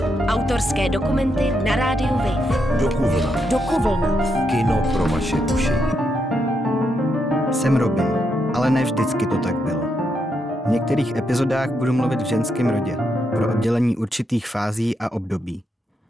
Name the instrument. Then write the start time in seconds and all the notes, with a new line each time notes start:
grand piano
0.02 G3 D#4 D#5
0.20 F5
0.36 C3 G5
0.53 G#5
0.69 D3 D4 G5
0.86 C4
1.02 D#3 A#3 D#5
1.20 C4
1.36 F3 D4 D5
1.53 D#5
1.70 D3 F5
1.87 G5
2.03 A#2 C4 G#5
2.19 F5
2.37 C3 D#5
2.53 C5
2.70 D3 A#3 D5
2.86 A#4
3.03 D#3 D5
3.20 D#5
3.35 F3 D4 F5
3.52 G5
3.69 F4 G#5
3.85 A#5
4.02 G3 D#4 D#5
4.19 F5
4.35 C3 G5
4.51 G#5
4.67 D3 D4 G5
4.84 C4
5.00 D#3 A#3
5.17 G#3
5.32 D3 A#3 A#5
5.49 C4
5.65 A#2 D4
5.82 D#4
5.98 C3 D4 A5
6.15 G5
6.31 D3 A#3 F5
6.48 G5
6.65 C3 A3 A5
6.81 A#3
6.98 D#3 C4
7.14 D4
7.31 D3 D#4 G5
7.47 C4
7.65 C3 A3
7.81 G3
7.98 F3 A3 F5
8.15 F3
8.31 D#3 A3
8.49 A#3
8.64 D3 C4 A5
8.82 D4
8.98 C3 D#4 C6
9.14 F4
9.31 D3 A#3 A#5
9.48 C4
9.65 D#3 D4
9.82 D#4
9.98 F3 D4 A5
10.15 G5
10.32 D3 F5
10.49 D#5
10.65 A#2 D4 F5
10.82 D#4
11.00 F4
11.16 G4
11.32 C3 F4
11.66 D3 D4
11.98 D#3 C4 G5
12.15 D4
12.32 D3 D#4
12.48 F4
12.65 C3 G4 D#5
12.81 D#4
12.99 A#2 D4 F5
13.15 C4
13.32 A2 F4 C5
13.49 A#2